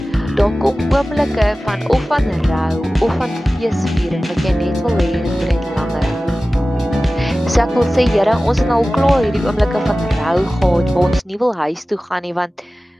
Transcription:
Already playing: string section G#3 G#4 B4 C#5, tine electric piano G#3 B3 C#4 D#4 E4
0.03 closed hi-hat
0.14 slap bass A1, kick, closed hi-hat
0.27 slap bass C#2, closed hi-hat
0.38 slap bass D2, string section D3 B3 F#4 E5, tine electric piano A3 B3 E4 F4, kick, closed hi-hat
0.46 tine electric piano F#4
0.66 closed hi-hat
0.79 slap bass E2, closed hi-hat
0.91 kick, snare
1.06 closed hi-hat
1.17 slap bass D2, open hi-hat
1.31 closed hi-hat
1.42 kick, closed hi-hat
1.55 closed hi-hat
1.68 slap bass B2, closed hi-hat
1.81 tine electric piano E4 A4, closed hi-hat
1.93 slap bass D3, tine electric piano F#4 B4, kick, snare
2.06 tine electric piano G#4 C#5
2.18 slap bass D2, tine electric piano A4 D5, kick, closed hi-hat
2.32 slap bass D#2, tine electric piano B4 E5, closed hi-hat
2.43 slap bass E2, string section E3 D4 G#4 F#5, tine electric piano G#3 B3 D4 F#4, kick, closed hi-hat
2.57 closed hi-hat
2.70 closed hi-hat
2.83 slap bass F#2, closed hi-hat
2.95 kick, snare
3.09 slap bass E2, closed hi-hat
3.20 slap bass E3, open hi-hat
3.35 closed hi-hat
3.46 slap bass E2, kick, snare
3.72 slap bass F#2, tine electric piano G3 B3 D4 F#4
3.78 tine electric piano G#3
3.85 slap bass E2, snare
3.97 kick, snare
4.11 slap bass E3
4.23 snare
4.37 slap bass C#2, snare
4.48 slap bass D2, tine electric piano F3 A3 D4 E4, string section F3 D4 A4 E5, bassoon F3, kick, closed hi-hat
4.62 closed hi-hat
4.73 tine electric piano F3 A3 D4 E4, closed hi-hat
4.87 slap bass E2, violin section D4 A4 F5, closed hi-hat
4.99 bassoon F3, kick, snare
5.14 slap bass D2
5.24 slap bass A1, tine electric piano F#3 B3 C#4 E4, bassoon F#3, string section C#4 F#4, open hi-hat
5.39 snare, closed hi-hat
5.50 bassoon E3, kick, closed hi-hat
5.64 violin section C#4 A4 E5, closed hi-hat
5.77 slap bass A1, closed hi-hat
5.89 closed hi-hat
6.02 slap bass A2, bassoon E3, violin section C#4 A4 E5, kick, snare
6.16 closed hi-hat
6.27 slap bass A1, open hi-hat
6.41 slap bass A#1, closed hi-hat
6.53 slap bass B1, string section D3 A4 B4 F#5, bassoon E3, tine electric piano F#3 A3 C#4 D4, kick, closed hi-hat
6.78 tine electric piano F#3 A3 C#4 D4, closed hi-hat
6.92 slap bass C#2, violin section B3 A4 D5, closed hi-hat
7.04 kick, snare
7.18 slap bass B1
7.29 slap bass E2, tine electric piano F#3 G#3 B3 D4, bassoon F#3, string section D4 G#4 E5, open hi-hat
7.44 closed hi-hat
7.55 bassoon E3, kick, closed hi-hat
7.69 violin section B3 G#4 D5, closed hi-hat
7.81 slap bass E2, closed hi-hat
7.94 closed hi-hat
8.06 slap bass E3, bassoon E3, violin section B3 G#4 D5, kick, snare
8.31 slap bass E2, open hi-hat
8.45 slap bass C#2, closed hi-hat
8.57 slap bass D2, tine electric piano E3 F3 A3 D4, bassoon F3, string section A4 F5, kick, closed hi-hat
8.83 tine electric piano E3 F3 A3 D4, bassoon A3, closed hi-hat
8.96 slap bass E2, violin section A3 F4 E5, closed hi-hat
9.09 kick, snare
9.23 slap bass D2
9.34 slap bass A1, tine electric piano E3 F#3 B3 C#4, string section C#4 F#5, open hi-hat
9.49 closed hi-hat
9.59 bassoon B3, kick, closed hi-hat
9.73 violin section C#4 A4 E5, closed hi-hat
9.85 slap bass A1, bassoon A3, closed hi-hat
9.98 closed hi-hat
10.10 slap bass A2, violin section C#4 A4 E5, kick, snare
10.36 slap bass A1, open hi-hat
10.50 slap bass A#1, closed hi-hat
10.62 slap bass B1, tine electric piano D3 F#3 A3 C#4, bassoon F#3, string section B3 B4, kick, closed hi-hat
10.74 closed hi-hat
10.87 tine electric piano D3 F#3 A3 C#4, closed hi-hat
11.00 slap bass C#2, violin section B3 A4 D5, closed hi-hat
11.13 kick, snare

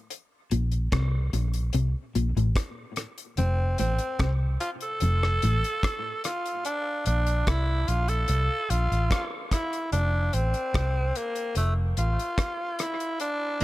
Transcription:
0.10 closed hi-hat
0.51 fingered electric bass A#1, clean electric guitar A#2, closed hi-hat
0.72 closed hi-hat
0.92 fingered electric bass C2, clean electric guitar C3, kick, cross-stick, closed hi-hat
1.33 fingered electric bass A#1, clean electric guitar A#2, closed hi-hat
1.54 closed hi-hat
1.73 fingered electric bass C2, clean electric guitar C3, closed hi-hat
2.15 fingered electric bass A#1, clean electric guitar A#2, closed hi-hat
2.36 fingered electric bass A1, clean electric guitar A2, closed hi-hat
2.56 kick, cross-stick, closed hi-hat
2.96 cross-stick, closed hi-hat
3.18 closed hi-hat
3.37 fingered electric bass F1, clean electric guitar F2, tenor saxophone C4, closed hi-hat
3.78 fingered electric bass A1, clean electric guitar A2, tenor saxophone C4, closed hi-hat
3.99 closed hi-hat
4.19 fingered electric bass C2, clean electric guitar C3, kick, cross-stick, closed hi-hat
4.60 tenor saxophone F4, closed hi-hat
4.81 tenor saxophone A4, closed hi-hat
5.00 fingered electric bass F1, clean electric guitar F2, closed hi-hat
5.23 cross-stick
5.42 fingered electric bass A1, clean electric guitar A2, closed hi-hat
5.64 closed hi-hat
5.83 kick, cross-stick, closed hi-hat
6.24 tenor saxophone F4, cross-stick, closed hi-hat
6.46 closed hi-hat
6.65 tenor saxophone D4, closed hi-hat
7.06 fingered electric bass A#1, tenor saxophone D4, closed hi-hat
7.26 closed hi-hat
7.47 fingered electric bass C2, tenor saxophone E4, kick, cross-stick, closed hi-hat
7.88 fingered electric bass A#1, tenor saxophone F4, closed hi-hat
8.08 tenor saxophone A4, closed hi-hat
8.28 fingered electric bass C2, closed hi-hat
8.70 fingered electric bass A#1, tenor saxophone F4, closed hi-hat
8.92 fingered electric bass A1, closed hi-hat
9.11 kick, cross-stick, closed hi-hat
9.51 tenor saxophone E4, kick, cross-stick, closed hi-hat
9.73 closed hi-hat
9.92 fingered electric bass F1, tenor saxophone D4, closed hi-hat
10.33 fingered electric bass A1, tenor saxophone C4, closed hi-hat
10.54 closed hi-hat
10.74 fingered electric bass C2, kick, cross-stick, closed hi-hat
11.15 tenor saxophone A#3, closed hi-hat
11.35 closed hi-hat
11.55 fingered electric bass F1, tenor saxophone A3, closed hi-hat
11.97 fingered electric bass A1, tenor saxophone F4, closed hi-hat
12.19 closed hi-hat
12.38 kick, cross-stick, closed hi-hat
12.79 tenor saxophone E4, cross-stick, closed hi-hat
13.00 closed hi-hat
13.20 tenor saxophone D4, closed hi-hat
13.60 clean electric guitar A#3, closed hi-hat

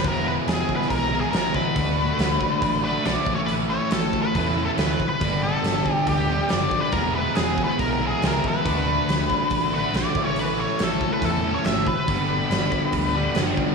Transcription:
0.04 fingered electric bass E1, distorted electric guitar E3 G#3 B3 E4, lead electric guitar A#4, kick, open hi-hat
0.28 lead electric guitar B4
0.46 fingered electric bass E1, lead electric guitar G#4, snare, open hi-hat
0.69 kick
0.76 lead electric guitar B4
0.82 snare
0.90 fingered electric bass B1, lead electric guitar A#4, kick, open hi-hat
1.12 distorted electric guitar E3 G#3 B3 E4
1.21 lead electric guitar G#4
1.31 fingered electric bass A1, distorted electric guitar E3 G#3, lead electric guitar A#4, open hi-hat
1.35 distorted electric guitar B3 E4, snare
1.54 lead electric guitar B4, kick
1.75 fingered electric bass D2, distorted electric guitar D3 A3 D4 F#4, kick, open hi-hat
2.19 fingered electric bass D2, snare, open hi-hat
2.41 kick
2.61 fingered electric bass A1, kick, open hi-hat
2.82 distorted electric guitar D3 A3 D4 F#4, lead electric guitar B4
3.05 fingered electric bass B1, distorted electric guitar D3 A3 D4 F#4, lead electric guitar D5, snare, open hi-hat
3.26 fingered electric bass A1, distorted electric guitar A2 E3 A3 C#4 E4, kick
3.35 lead electric guitar C#5
3.46 lead electric guitar B4, open hi-hat
3.70 lead electric guitar C#5
3.91 fingered electric bass A1, lead electric guitar A4, snare, open hi-hat
4.13 kick
4.22 lead electric guitar B4
4.35 fingered electric bass E2, distorted electric guitar A2 E3 A3 C#4, lead electric guitar B4, kick, open hi-hat
4.39 distorted electric guitar E4
4.57 distorted electric guitar A2 E3 A3 C#4 E4
4.65 lead electric guitar A4
4.77 fingered electric bass D2, lead electric guitar B4, snare, open hi-hat
5.00 kick
5.09 lead electric guitar B4
5.21 fingered electric bass G1, distorted electric guitar G2 D3 G3 B3 D4, kick, open hi-hat
5.43 lead electric guitar A4
5.63 fingered electric bass G1, snare, open hi-hat
5.86 kick
5.93 lead electric guitar G4
6.07 fingered electric bass D2, lead electric guitar G4, kick, open hi-hat
6.29 distorted electric guitar G2 D3 G3 B3 D4
6.49 fingered electric bass F#1, distorted electric guitar G2 D3 G3 B3, lead electric guitar D5, snare, open hi-hat
6.53 distorted electric guitar D4
6.71 kick
6.80 lead electric guitar B4
6.92 fingered electric bass E1, distorted electric guitar E3 G#3 B3 E4, lead electric guitar A#4, kick, open hi-hat
7.15 lead electric guitar B4
7.35 fingered electric bass E1, lead electric guitar G#4, snare, open hi-hat
7.58 kick
7.64 lead electric guitar B4
7.79 fingered electric bass B1, lead electric guitar A#4, kick, open hi-hat
8.01 distorted electric guitar E3 G#3 B3 E4
8.07 lead electric guitar G#4
8.22 fingered electric bass C#2, distorted electric guitar E3 G#3 B3 E4, snare, open hi-hat
8.27 lead electric guitar A#4
8.44 lead electric guitar B4, kick
8.65 fingered electric bass D2, distorted electric guitar D3 A3 D4 F#4, kick, open hi-hat
9.09 fingered electric bass D2, snare, open hi-hat
9.30 kick
9.50 fingered electric bass A1, kick, open hi-hat
9.73 distorted electric guitar D3 A3 D4 F#4, lead electric guitar B4
9.93 fingered electric bass B1, distorted electric guitar D3 A3 D4 F#4, lead electric guitar D5, snare, open hi-hat
10.14 fingered electric bass A1, distorted electric guitar A2 E3 A3 C#4 E4, kick
10.24 lead electric guitar C#5
10.36 lead electric guitar B4, open hi-hat
10.60 lead electric guitar C#5
10.79 fingered electric bass A1, snare, open hi-hat
10.84 lead electric guitar A4
11.01 kick
11.13 lead electric guitar B4
11.22 fingered electric bass E2, distorted electric guitar A2 E3 A3 C#4 E4, lead electric guitar A4, kick, open hi-hat
11.42 distorted electric guitar A2 E3 A3 C#4 E4
11.54 lead electric guitar C#5
11.64 fingered electric bass G#1, lead electric guitar E5, snare, open hi-hat
11.87 lead electric guitar B4, kick
12.08 fingered electric bass G1, distorted electric guitar G2 D3 G3 B3 D4, kick, open hi-hat
12.50 fingered electric bass G1, snare, open hi-hat
12.72 kick
12.93 fingered electric bass D2, kick, open hi-hat
13.15 distorted electric guitar G2 D3 G3 B3 D4
13.35 fingered electric bass F#1, distorted electric guitar G2 D3 G3 B3 D4, snare, open hi-hat
13.57 kick

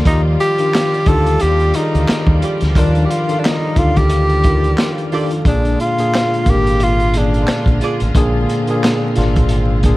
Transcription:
Already playing: string section F4
0.05 fingered electric bass D#2, tine electric piano D#3 F4 G4 D5, string section F3 G3 D5, tenor saxophone D#4, kick, closed hi-hat
0.40 tenor saxophone G4, closed hi-hat
0.58 tine electric piano D#3 D4 F4 G4, closed hi-hat
0.74 snare, clap, closed hi-hat
0.94 closed hi-hat
1.06 fingered electric bass D2, tine electric piano D4 D#4 F4 G4, tenor saxophone A4, kick, closed hi-hat
1.26 closed hi-hat
1.40 fingered electric bass D#2, tenor saxophone G4, closed hi-hat
1.59 closed hi-hat
1.74 tine electric piano D#3 F4 G#4 D5, tenor saxophone D#4, closed hi-hat
1.83 tine electric piano A4
1.95 fingered electric bass D2, closed hi-hat
2.09 snare, clap, closed hi-hat
2.27 fingered electric bass D#2, kick
2.42 hollow-body jazz guitar F4 G4 D5, closed hi-hat
2.61 fingered electric bass D2, snare, closed hi-hat
2.75 fingered electric bass D#2, tine electric piano D#3 D4 F4 A#4, tenor saxophone D4, kick, closed hi-hat
2.95 closed hi-hat
3.05 tenor saxophone G4
3.10 tenor saxophone F4, closed hi-hat
3.28 tine electric piano D#3 D4 F4 A4, closed hi-hat
3.39 tenor saxophone D4
3.45 tenor saxophone D#4, snare, clap, closed hi-hat
3.76 fingered electric bass D2, tine electric piano D4 D#4 F4 A4, tenor saxophone F4, kick, closed hi-hat
3.96 tenor saxophone G4, kick, closed hi-hat
4.10 closed hi-hat
4.29 closed hi-hat
4.44 tine electric piano D4 D#4 F4 A#4, kick, closed hi-hat
4.64 closed hi-hat
4.78 snare, clap, closed hi-hat
4.98 closed hi-hat
5.12 tine electric piano D#3 D4 F4 A4, hollow-body jazz guitar F4 G4 D5, open hi-hat
5.31 closed hi-hat
5.45 fingered electric bass A#1, tine electric piano A#2 A#3 D4 G#4, string section D3 G#3 A#3 F4, tenor saxophone D4, kick, closed hi-hat
5.65 closed hi-hat
5.80 tenor saxophone F4, closed hi-hat
5.97 tine electric piano A#2 A#3 D4 G#4, closed hi-hat
6.15 snare, clap, closed hi-hat
6.34 closed hi-hat
6.46 fingered electric bass G#1, tine electric piano A#2 A#3 D4 A#4, tenor saxophone G4, kick, closed hi-hat
6.67 closed hi-hat
6.80 tenor saxophone F4, closed hi-hat
7.00 closed hi-hat
7.14 tine electric piano A#2 A#3 C#4 G#4, tenor saxophone D4, closed hi-hat
7.22 tine electric piano D4
7.34 closed hi-hat
7.48 snare, clap, closed hi-hat
7.66 fingered electric bass A#1, kick, closed hi-hat
7.81 hollow-body jazz guitar F4 G#4 D5, closed hi-hat
8.00 fingered electric bass A1, closed hi-hat
8.15 fingered electric bass A#1, tine electric piano A#2 A#3 D4 G#4, string section C4, kick, closed hi-hat
8.49 closed hi-hat
8.67 tine electric piano A#2 A#3 D4 G#4, closed hi-hat
8.84 snare, clap, closed hi-hat
9.16 fingered electric bass G#1, tine electric piano A#2 A#3 D4 F4, snare, closed hi-hat
9.36 kick, closed hi-hat
9.49 closed hi-hat
9.83 tine electric piano A#2 A#3 D4 G#4, kick, closed hi-hat

